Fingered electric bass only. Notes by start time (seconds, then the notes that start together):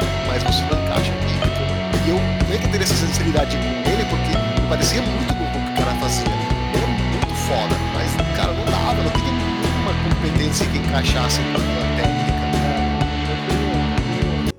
0.00 F#1
0.24 F#1
0.48 E2
0.72 F#1
0.95 F#1
1.19 F#1
1.44 F#1
1.92 F#1
2.16 F#1
2.41 E2
2.65 F#1
2.88 F#1
3.12 F#1
3.37 B1
3.85 B1
4.11 B1
4.33 A2
4.57 B1
4.80 B1
5.05 B1
5.29 B1
5.77 B1
6.02 B1
6.26 A2
6.50 B1
6.74 B1
6.97 B1
7.22 E1
7.69 E1
7.94 E1
8.18 C#2
8.43 E1
8.66 E1
8.90 E1
9.15 E1
9.64 E1
9.87 E1
10.11 C#2
10.35 E1
10.61 E1
10.85 D#2
11.08 D2
11.57 D2
11.82 D2
12.05 B2
12.29 D2
12.53 D2
12.77 D2
13.00 D2
13.50 D2
13.73 D2
13.98 B2
14.22 D2
14.45 D2